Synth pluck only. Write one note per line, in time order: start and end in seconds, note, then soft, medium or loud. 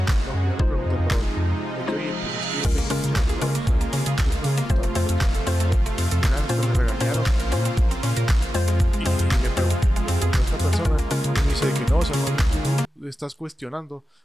0.00 0.25 G#3 medium
0.00 0.25 C#4 medium
0.00 0.25 F#4 medium
0.00 0.25 C#5 medium
0.59 0.87 G#3 medium
0.59 0.87 D#4 medium
0.59 0.87 F4 medium
0.59 0.88 C5 loud
1.11 1.53 G#3 medium
1.11 1.53 D#4 medium
1.11 1.53 F4 medium
1.11 1.53 G#4 medium
1.87 2.30 G#3 medium
1.87 2.30 D#4 medium
1.87 2.30 F4 medium
1.87 2.30 C5 medium
2.64 2.79 G#3 medium
2.64 2.79 C#4 medium
2.64 2.79 F4 medium
2.64 2.79 A#4 loud
2.90 3.18 G#3 medium
2.90 3.18 C#4 medium
2.90 3.18 F4 medium
2.90 3.18 A#4 medium
3.41 3.97 G#3 medium
3.41 3.97 C#4 medium
3.41 3.97 F4 medium
3.41 3.98 A#4 loud
4.70 4.84 A3 medium
4.70 4.84 C4 medium
4.70 4.84 F4 medium
4.70 4.85 C5 loud
4.95 5.23 A3 medium
4.95 5.23 C4 medium
4.95 5.23 F4 medium
4.95 5.23 C5 medium
5.47 6.02 A3 medium
5.47 6.03 C4 medium
5.47 6.03 F4 medium
5.47 6.03 C5 loud
6.49 6.91 A#3 medium
6.49 6.91 C#4 medium
6.49 6.91 F4 medium
6.49 6.91 C5 loud
7.00 7.28 A#3 medium
7.00 7.29 C#4 medium
7.00 7.29 F4 medium
7.00 7.29 C5 loud
7.52 8.08 A#3 medium
7.52 8.08 C#4 medium
7.52 8.08 F4 medium
7.52 8.08 C5 medium
8.54 8.96 G#3 medium
8.54 8.96 C4 medium
8.54 8.96 F4 medium
8.54 8.96 C5 loud
9.05 9.33 G#3 medium
9.05 9.34 C4 medium
9.05 9.34 F4 medium
9.05 9.34 C5 medium
9.57 10.13 G#3 medium
9.57 10.13 C4 medium
9.57 10.13 F4 medium
9.57 10.13 C5 loud
10.85 11.00 G#3 medium
10.85 11.00 C#4 medium
10.85 11.00 F4 medium
10.85 11.00 A#4 loud
11.11 11.39 G#3 medium
11.11 11.39 C#4 medium
11.11 11.39 F4 medium
11.11 11.39 A#4 medium
11.62 12.18 G#3 medium
11.62 12.18 C#4 medium
11.62 12.18 F4 medium
11.62 12.18 A#4 medium